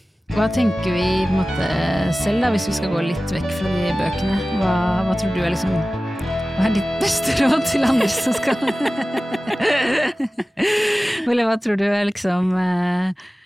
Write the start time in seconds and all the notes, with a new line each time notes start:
0.30 A1 A2 A3 C#4 E4 A4
0.54 F#2 C#5
0.77 A1 A3 C#4 E4 A4
1.00 E1 E4 A4 A5
1.04 C#4
1.24 F#1 A3 C#4 E4 A4 G#5
1.48 C#2 A4 F#5
1.52 C#4 E4
1.71 D2 D3 D4 F#4 A4 E5
1.96 D2
2.20 D2 D3 D4 F#4 A4
2.44 F#2 D4 F#4 A4
2.48 D4
2.68 D2 D3 A3 D4 F#4 A4
2.91 D3 F#4
3.15 G1 G2 G3 B3 D4 G4 B4 D5
3.40 E2 D5
3.63 G1 G3 B3 D4 G4 B4
3.87 D2 B3 D4 B4 A5
4.11 E1 G3 B3 D4 B4 G5
4.37 D2 B3 D4 G4 B4
4.60 A1 A2 A3 C#4 E4 A4 C#5 E5
4.87 A1
5.12 A1 A3 C#4 E4 A4
5.38 D2 C#4 E4 A4
5.65 A1 A3 C#4 E4 A4
5.93 A2 C#4 E4 A4
6.15 E2
6.19 E1 E2 B2 E3 B3 E4 G#4 B4 E5
6.24 G#3 B3
6.30 E4 G#4